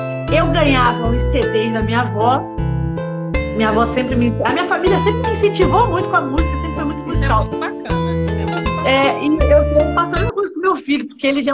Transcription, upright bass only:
0.28 E1
1.05 B1
1.81 A1
2.58 C2
3.34 D2
4.10 A1
4.86 E2
5.62 A1
6.38 D2
7.14 A1
7.90 E2
8.65 E2
9.40 D2
10.16 A1

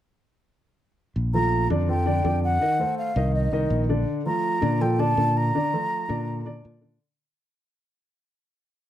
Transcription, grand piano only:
1.34 F3 A3 F4
1.70 D3 D4 D5
1.88 F3 F4 A4
2.05 D3 D4 D5
2.24 D3 D4 D5
2.61 D#3 D#4 D#5
2.79 A3 A4 C5
3.16 D#3 D#4 D#5
3.52 D#3 D#4 D#5
3.89 D3 D4 D5
4.25 F3 A3 F4
4.61 D3 D4 D5
4.80 F3 F4 A4
4.99 D3 D4 D5
5.17 D3 D4 D5
5.54 D3 D4 D5
5.73 F3 A3 F4
6.09 D3 D4 D5
6.45 D3 D4 D5
6.81 D3 D4 D5

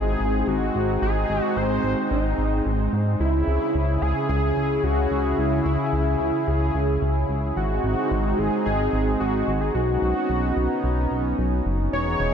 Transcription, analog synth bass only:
Already playing: G#1
0.20 G#1
0.47 G#1
0.75 G#1
1.02 G#1
1.29 G#1
1.57 G#1
1.84 G#1
2.11 G#1
2.38 G#1
2.66 G#1
2.93 G#2
3.20 C#2
3.47 C#2
3.75 C#2
4.02 C#2
4.29 C#2
4.57 C#2
4.84 C#2
5.11 C#2
5.38 C#2
5.65 C#2
5.93 C#2
6.20 C#2
6.48 C#2
6.75 C#2
7.02 C#2
7.29 C#2
7.57 G#1
7.84 G#1
8.11 G#1
8.39 G#1
8.66 G#1
8.93 G#1
9.20 G#1
9.48 G#1
9.75 B1
10.02 B1
10.29 B1
10.57 B1
10.84 B1
11.11 B1
11.38 B1
11.65 F#1
11.93 E1
12.20 E1

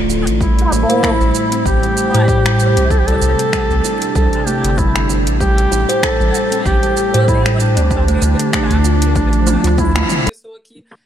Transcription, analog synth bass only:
Already playing: D1
0.27 A1
0.72 A1
1.21 A1
1.66 A1
2.15 A2
2.77 C2
3.22 C2
3.71 C2
4.16 C2
4.64 G1
5.27 A1
5.72 A1
6.21 A1
6.66 A1
7.15 A2
7.77 D2
8.22 D2
8.71 D2
9.16 A1
9.64 D2

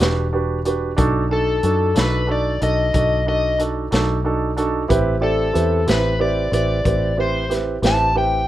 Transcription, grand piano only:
0.00 D4 F#4 G4 B4
0.33 D4 F#4 G4 B4
0.65 D4 F#4 G4 B4
0.97 D4 D#4 F#4 A4
1.30 D4 D#4 F#4 A4
1.63 D4 D#4 F#4 A4
1.95 D4 D#4 F#4 A4
2.27 D4 D#4 F#4 A4
2.61 D4 D#4 F#4 A4
2.93 D4 D#4 F#4 A4
3.26 D4 D#4 F#4 A4
3.58 D4 D#4 F#4 A4
3.91 D4 D#4 F#4 A4
4.24 D4 D#4 F#4 A4
4.57 D4 D#4 F#4 A4
4.88 C4 E4 G4 B4
5.21 C4 E4 G4 D5
5.53 C4 E4 G4 B4
5.86 C4 E4 G4 B4
6.19 C4 E4 G4 B4
6.51 C4 E4 G4 B4
6.84 C4 E4 G4 B4
7.17 C4 E4 G4 B4
7.49 C4 E4 G4 B4
7.82 C4 E4 G4 B4
8.14 C4 E4 G4 B4

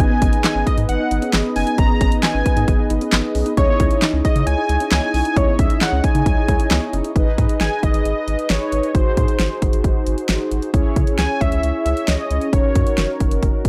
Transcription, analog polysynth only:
0.00 B3 D#4 G#4 B4 D#5
3.58 D#4 E4 G#4 C#5 D#5
7.16 D#4 G#4 B4 D#5
8.95 D#4 F#4 G#4 C5
10.74 C#4 E4 G#4 C#5
12.53 C#4 D#4 F#4 A#4

